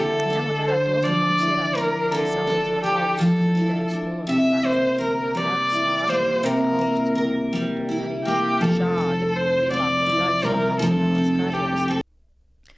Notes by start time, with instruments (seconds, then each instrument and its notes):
Already playing: steel-string acoustic guitar D3 E4, violin A4
0.30 steel-string acoustic guitar D4
0.67 violin C5
1.03 steel-string acoustic guitar F3, violin D5
1.39 steel-string acoustic guitar E4
1.75 steel-string acoustic guitar D4, violin A#4
2.11 steel-string acoustic guitar D3, violin A4
2.47 steel-string acoustic guitar D4
2.84 violin G4, steel-string acoustic guitar A4
3.19 steel-string acoustic guitar F3, violin A4
3.55 steel-string acoustic guitar E4
3.91 steel-string acoustic guitar D4
4.27 steel-string acoustic guitar C3, violin E5
4.62 steel-string acoustic guitar A#3, violin C5
4.98 steel-string acoustic guitar A#4, violin A#4
5.35 steel-string acoustic guitar G3, violin D5
5.71 steel-string acoustic guitar E4
6.08 steel-string acoustic guitar A#3, violin C5
6.43 steel-string acoustic guitar C3, violin A#4
6.79 steel-string acoustic guitar A#3
7.15 steel-string acoustic guitar A#4
7.53 steel-string acoustic guitar G3
7.89 steel-string acoustic guitar E4
8.25 steel-string acoustic guitar A#3, violin G4
8.61 fretless electric bass F1, steel-string acoustic guitar F3, violin A4
8.98 steel-string acoustic guitar C4
9.36 violin C5
9.71 steel-string acoustic guitar C4, violin D5
10.06 steel-string acoustic guitar E4
10.43 fretless electric bass C2, steel-string acoustic guitar C4, violin A#4
10.79 fretless electric bass F1, steel-string acoustic guitar F3, violin A4
11.15 steel-string acoustic guitar C4
11.52 violin G4, steel-string acoustic guitar A4
11.88 steel-string acoustic guitar C4, violin A4